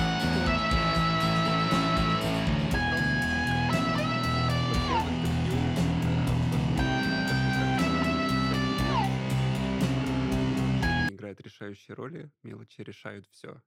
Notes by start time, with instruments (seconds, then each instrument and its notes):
Already playing: fingered electric bass A1, overdriven electric guitar A2 E3 A3 C#4 E4, distorted electric guitar A2 E3 A3 C#4 E4, lead electric guitar F#5
0.20 fingered electric bass E2, tambourine, crash
0.33 tambourine
0.44 lead electric guitar E5, kick, tambourine
0.69 fingered electric bass A1, overdriven electric guitar A2 E3 A3 C#4 E4, distorted electric guitar A2 E3 A3 C#4, kick, tambourine, crash
0.74 distorted electric guitar E4
0.81 tambourine
0.94 fingered electric bass A1, kick, tambourine
1.20 fingered electric bass A1, tambourine, crash
1.34 snare
1.44 fingered electric bass A1, overdriven electric guitar A2 E3 A3 C#4 E4, tambourine
1.59 tambourine
1.71 fingered electric bass A1, distorted electric guitar A2 E3 A3 C#4, snare, tambourine, crash
1.75 distorted electric guitar E4
1.83 tambourine
1.97 fingered electric bass A1, kick, tambourine
2.09 tambourine
2.21 fingered electric bass A1, tambourine, crash
2.34 tambourine
2.47 fingered electric bass D2, kick
2.59 tambourine
2.71 fingered electric bass E1, overdriven electric guitar E2 B2 E3 G#3 B3 E4, lead electric guitar G#5, kick, ride
2.97 fingered electric bass D2, ride
3.22 fingered electric bass E1, ride
3.47 fingered electric bass E1, overdriven electric guitar E2 B2 E3 G#3 B3 E4, ride
3.70 fingered electric bass A1, distorted electric guitar E2 B2, lead electric guitar E5, snare, ride
3.75 distorted electric guitar E3
3.96 lead electric guitar E5, ride
4.23 fingered electric bass E1, ride
4.50 lead electric guitar D5, ride
4.74 fingered electric bass E1, overdriven electric guitar E2 B2 E3 G#3 B3 E4, kick, ride
5.00 ride
5.25 fingered electric bass E1, ride
5.50 fingered electric bass E1, overdriven electric guitar E2 B2 E3 G#3 B3 E4, ride
5.76 fingered electric bass E1, distorted electric guitar E2 B2 E3, snare, ride
6.02 fingered electric bass E1, ride
6.27 fingered electric bass E1, kick, ride
6.41 snare
6.52 fingered electric bass C#2, ride
6.77 fingered electric bass C2, overdriven electric guitar C3 E3 G3 C4 E4, lead electric guitar G5, kick, ride
7.03 fingered electric bass A1, ride
7.28 fingered electric bass C2, ride
7.53 fingered electric bass C2, overdriven electric guitar C3 E3 G3 C4 E4, ride
7.78 fingered electric bass E2, distorted electric guitar C3 G3 C4, lead electric guitar E5, snare, ride
8.03 lead electric guitar E5, ride
8.29 fingered electric bass C2, ride
8.42 snare
8.54 lead electric guitar D5, ride
8.78 fingered electric bass C2, overdriven electric guitar C3 E3 G3 C4 E4, kick, ride
9.04 ride
9.30 fingered electric bass C2, ride
9.55 fingered electric bass C2, overdriven electric guitar C3 E3 G3 C4 E4, ride
9.80 fingered electric bass C2, distorted electric guitar C3 G3 C4, snare, ride
10.06 fingered electric bass C2, ride
10.32 fingered electric bass C2, kick, ride
10.57 fingered electric bass C2, ride
10.82 fingered electric bass E1, overdriven electric guitar E2 B2 E3 G#3 B3 E4, lead electric guitar G#5, kick, ride